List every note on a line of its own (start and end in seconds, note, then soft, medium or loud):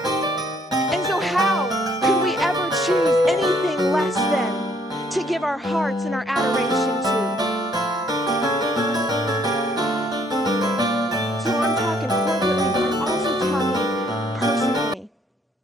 0.04 0.53 D#3 medium
0.04 0.21 D#4 medium
0.04 0.21 G4 medium
0.04 0.22 C5 loud
0.23 0.39 D5 medium
0.38 0.67 D#5 medium
0.71 0.88 C3 medium
0.71 1.04 D#5 medium
0.71 1.03 G5 medium
0.71 1.05 A#5 loud
0.88 1.05 D3 medium
1.04 1.21 D#3 medium
1.04 1.33 A5 medium
1.21 1.37 F3 medium
1.38 1.62 G3 medium
1.38 1.69 A#4 medium
1.38 1.69 D5 medium
1.38 1.71 G5 medium
1.71 1.95 A3 medium
1.71 1.88 F5 medium
1.86 2.04 G5 medium
2.02 2.27 C3 medium
2.02 2.19 C4 medium
2.02 2.20 D#4 medium
2.02 2.20 G4 medium
2.22 2.38 A4 medium
2.37 2.63 D3 medium
2.37 2.55 A#4 medium
2.55 2.72 D5 medium
2.71 2.88 C#3 medium
2.71 3.05 A#4 medium
2.71 3.05 C#5 medium
2.71 3.02 F#5 medium
2.89 3.04 E3 medium
3.06 3.24 E3 soft
3.06 3.43 E5 medium
3.25 3.42 C#3 soft
3.42 3.69 D3 soft
3.42 3.78 F#4 medium
3.42 3.77 A4 medium
3.42 3.80 D5 medium
3.78 4.06 F#3 soft
3.78 3.98 A#4 medium
3.99 4.18 A4 medium
4.15 4.68 G3 soft
4.15 5.60 A#3 medium
4.15 5.60 D4 soft
4.15 5.41 G4 medium
4.91 5.42 D3 soft
5.64 6.14 G2 soft
6.36 6.63 D3 medium
6.36 6.52 A3 medium
6.36 6.53 F4 loud
6.54 6.69 A#3 medium
6.54 6.70 G4 medium
6.70 6.97 F3 medium
6.70 7.02 C4 medium
6.70 6.99 A4 medium
7.04 7.31 G3 medium
7.04 7.37 A4 medium
7.04 7.38 E5 loud
7.38 7.65 A3 medium
7.38 7.70 F4 medium
7.38 7.72 D5 medium
7.73 8.00 F3 medium
7.73 8.05 E4 medium
7.73 8.07 C5 medium
8.08 8.35 D3 medium
8.08 8.24 D4 medium
8.08 8.24 A#4 medium
8.27 8.42 A#3 medium
8.27 8.42 G4 medium
8.42 8.69 C#3 medium
8.42 8.58 C#4 medium
8.42 8.59 A4 loud
8.61 8.76 D4 medium
8.61 8.76 A#4 medium
8.76 9.02 A#2 medium
8.76 8.92 C#4 medium
8.76 8.92 A4 medium
8.94 9.09 E4 medium
8.94 9.10 C#5 medium
9.09 9.35 A2 medium
9.09 9.25 D4 medium
9.09 9.25 A#4 medium
9.28 9.42 C#4 medium
9.28 9.43 A4 medium
9.44 9.70 C#3 soft
9.44 9.75 A#3 medium
9.44 9.77 G4 medium
9.76 10.03 D3 medium
9.76 10.24 A3 medium
9.76 10.20 F4 medium
10.12 10.38 D4 medium
10.31 10.45 C4 medium
10.31 10.45 A4 medium
10.45 10.71 G2 medium
10.45 10.61 D4 medium
10.45 10.61 A#4 loud
10.61 10.77 E4 medium
10.61 10.77 C5 medium
10.78 11.04 A#2 medium
10.78 11.09 F4 medium
10.78 11.11 D5 medium
11.11 11.37 A2 medium
11.11 11.42 D5 medium
11.11 11.39 A5 loud
11.46 11.70 A#2 soft
11.46 11.60 A#4 medium
11.46 11.60 G5 medium
11.62 11.76 G4 medium
11.62 11.77 E5 medium
11.77 12.02 A2 medium
11.77 12.07 A4 medium
11.77 12.04 F5 medium
12.09 12.34 G2 soft
12.09 12.24 G4 medium
12.09 12.25 E5 medium
12.27 12.41 E4 medium
12.27 12.41 C5 medium
12.41 12.67 F#2 medium
12.41 12.56 F#4 medium
12.41 12.57 D5 loud
12.58 12.73 G4 medium
12.58 12.74 D#5 medium
12.74 13.00 D#2 medium
12.74 12.90 F#4 medium
12.74 12.90 D5 medium
12.92 13.06 A4 medium
12.92 13.07 F#5 medium
13.06 13.33 D2 soft
13.06 13.22 G4 medium
13.06 13.23 D#5 medium
13.24 13.40 F#4 medium
13.24 13.40 D5 medium
13.41 13.67 F#2 medium
13.41 13.56 D#4 medium
13.41 13.57 C5 medium
13.60 13.74 C4 medium
13.60 13.74 A4 medium
13.74 14.01 G2 medium
13.74 14.37 D4 medium
13.74 14.31 A#4 medium
14.08 14.34 A2 medium
14.41 14.67 A#2 medium
14.41 14.57 A#3 medium
14.41 14.57 G4 loud
14.60 14.74 C4 soft
14.60 14.75 A4 medium
14.74 14.94 D3 medium
14.74 14.91 D4 medium
14.74 14.91 A#4 medium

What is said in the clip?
And so how could we ever choose anything less than to give our hearts and our adoration to. So I'm talking corporately, but I'm also talking personally.